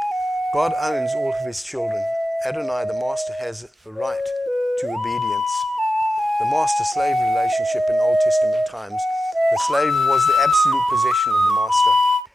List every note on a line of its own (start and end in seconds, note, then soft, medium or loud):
0.00 0.13 G#5 medium
0.11 0.95 F#5 medium
0.93 1.47 E5 medium
1.77 2.65 E5 soft
2.64 3.48 D#5 soft
3.96 4.49 C#5 soft
4.47 4.97 B4 medium
4.96 5.80 B5 medium
5.79 6.21 A5 medium
6.19 6.94 G#5 medium
6.94 7.54 F#5 medium
7.53 7.74 E5 medium
7.72 8.65 D#5 medium
8.91 9.34 F#5 medium
9.34 9.58 E5 medium
9.56 9.78 B5 medium
9.77 10.54 E6 medium
10.53 10.74 D#6 medium
10.73 10.92 B5 medium
10.90 11.13 C#6 medium
11.12 11.32 E6 medium
11.31 11.52 D#6 medium
11.50 11.68 C#6 medium
11.68 12.17 B5 loud